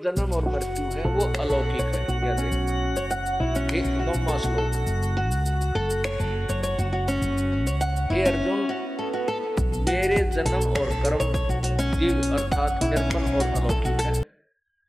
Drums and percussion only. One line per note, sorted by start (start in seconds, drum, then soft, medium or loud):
0.17 cabasa soft
0.32 cabasa soft
0.62 cabasa medium
0.76 cabasa soft
0.91 cabasa soft
1.21 cabasa medium
1.35 finger snap medium
1.35 cabasa soft
1.50 cabasa soft
1.79 cabasa medium
1.93 cabasa soft
2.09 cabasa soft
2.38 cabasa medium
2.52 cabasa medium
2.67 cabasa soft
2.97 cabasa medium
3.11 cabasa medium
3.26 cabasa soft
3.55 cabasa medium
3.69 finger snap medium
3.69 cabasa medium
3.85 cabasa soft
4.14 cabasa medium
4.28 cabasa medium
4.43 cabasa soft
4.73 cabasa medium
4.87 cabasa medium
5.03 cabasa soft
5.32 cabasa medium
5.46 cabasa medium
5.61 cabasa soft
5.91 cabasa medium
6.04 finger snap medium
6.04 cabasa medium
6.20 cabasa soft
6.49 cabasa medium
6.64 cabasa medium
6.79 cabasa soft
7.08 cabasa medium
7.22 cabasa soft
7.38 cabasa soft
7.67 cabasa medium
7.81 cabasa medium
7.96 cabasa soft
8.26 cabasa medium
9.57 kick loud
9.57 cabasa medium
9.73 cabasa soft
9.87 open hi-hat medium
10.03 cabasa medium
10.16 kick loud
10.16 cabasa medium
10.32 cabasa soft
10.46 open hi-hat medium
10.62 cabasa medium
10.75 finger snap medium
10.75 kick loud
10.75 cabasa medium
10.91 cabasa soft
11.05 open hi-hat medium
11.21 cabasa medium
11.34 kick loud
11.34 cabasa medium
11.50 cabasa soft
11.64 open hi-hat medium
11.80 cabasa medium
11.93 kick loud
11.93 cabasa medium
12.09 cabasa soft
12.23 open hi-hat medium
12.38 cabasa medium
12.52 kick loud
12.52 cabasa soft
12.68 cabasa soft
12.81 open hi-hat medium
12.97 cabasa medium
13.10 finger snap medium
13.10 kick loud
13.10 cabasa medium
13.26 cabasa soft
13.40 open hi-hat medium
13.56 cabasa medium
13.69 kick loud
13.69 cabasa medium
13.85 cabasa soft
13.99 open hi-hat medium
14.14 cabasa medium